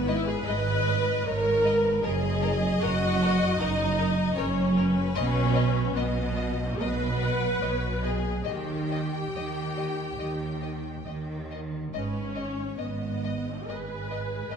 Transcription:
Already playing: G#1 G#2 B4
0.06 E4 D#5
0.26 G#4
0.46 G#1 G#2 B4 D#5
0.87 D#5
1.25 G#1 G#2 A#4 C#5 D#5
1.65 B4 D#5
2.03 F#1 F#2 G#4 A#4 D#5
2.42 A#4
2.82 F#1 F#2 F#4 A#4
3.23 A#4
3.60 F#1 F#2 D#4 A#4
3.98 A#4
4.36 F#1 F#2 C#4 A#4 C#5
4.76 A#4 B4
5.15 B1 B2 C#4 D#5
5.55 D#5
5.94 B1 B2 B3 D#5
6.36 D#5
6.78 B1 B2 B4 D#5
7.21 D#5 F#5
7.61 B1 B2 C#5 D#5
8.02 G#4 D#5
8.44 D#2 D#3 G4 D#5
8.49 G5
8.91 D#5
9.32 D#2 D#3 D#5
9.77 D#5
10.17 D#2 D#3 D#5
10.62 D#5
11.05 D#2 D#3 D#5
11.50 D#5
11.93 G#1 G#2 C#4 B4 D#5
12.35 C#5 D#5
12.77 G#1 G#2 B3 D#5
13.23 D#5
13.66 G#1 G#2 G#4 B4 D#5
14.10 D#5
14.48 G#1 G#2 A#4 D#5

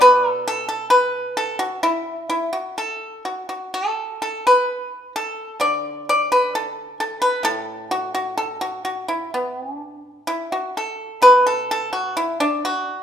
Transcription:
0.01 B2 B4
0.29 A4
0.48 A4
0.69 A4
0.90 B4
1.37 A4
1.59 F#4
1.83 E4
2.30 E4
2.53 F#4
2.78 A4
3.25 F#4
3.49 F#4
3.74 A4
4.22 A4
4.47 B4
5.16 A4
5.60 D3 D5
6.09 D5
6.32 B4
6.55 A4
7.00 A4
7.22 B4
7.43 A2 A4
7.91 F#4
8.15 F#4
8.38 A4
8.61 F#4
8.85 F#4
9.08 E4
9.34 B3
9.56 C4
9.78 D4
10.27 E4
10.52 F#4
10.77 A4
11.22 B2 B4
11.47 A4
11.71 A4
11.93 F#4
12.17 E4
12.40 D4
12.65 F#4

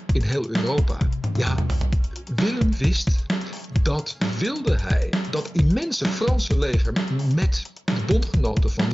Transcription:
0.09 kick, closed hi-hat
0.21 closed hi-hat
0.32 closed hi-hat
0.44 closed hi-hat
0.55 snare, closed hi-hat
0.67 closed hi-hat
0.78 kick, closed hi-hat
0.90 closed hi-hat
1.01 kick, closed hi-hat, high tom
1.12 closed hi-hat
1.24 closed hi-hat, mid tom
1.35 closed hi-hat, mid tom
1.47 closed hi-hat, mid tom
1.58 closed hi-hat, mid tom
1.70 floor tom, open hi-hat
1.81 closed hi-hat, floor tom
1.93 kick, closed hi-hat
2.04 closed hi-hat
2.16 closed hi-hat
2.27 closed hi-hat
2.38 snare, closed hi-hat
2.50 closed hi-hat
2.61 kick, closed hi-hat
2.73 closed hi-hat
2.84 kick, closed hi-hat
2.96 closed hi-hat
3.07 kick, closed hi-hat
3.18 closed hi-hat
3.30 snare, closed hi-hat
3.41 closed hi-hat
3.53 open hi-hat
3.64 closed hi-hat
3.76 kick, closed hi-hat
3.87 closed hi-hat
3.99 closed hi-hat
4.10 closed hi-hat
4.21 snare, closed hi-hat
4.33 closed hi-hat
4.45 closed hi-hat
4.56 closed hi-hat
4.67 kick, closed hi-hat
4.79 closed hi-hat
4.90 kick, closed hi-hat
5.02 closed hi-hat
5.13 snare, closed hi-hat
5.25 closed hi-hat
5.36 open hi-hat
5.48 closed hi-hat
5.59 kick, closed hi-hat
5.70 closed hi-hat
5.82 closed hi-hat
5.93 closed hi-hat
6.05 snare, closed hi-hat
6.16 closed hi-hat
6.28 kick, closed hi-hat
6.39 closed hi-hat
6.51 kick, closed hi-hat
6.62 closed hi-hat
6.73 kick, closed hi-hat
6.85 closed hi-hat
6.96 snare, closed hi-hat
7.08 closed hi-hat
7.19 open hi-hat
7.31 closed hi-hat
7.42 kick, closed hi-hat
7.54 closed hi-hat
7.65 closed hi-hat
7.76 closed hi-hat
7.88 snare, closed hi-hat
7.99 closed hi-hat
8.11 kick, closed hi-hat
8.22 closed hi-hat
8.34 kick, closed hi-hat
8.45 closed hi-hat
8.57 kick, closed hi-hat
8.68 closed hi-hat
8.79 snare, closed hi-hat

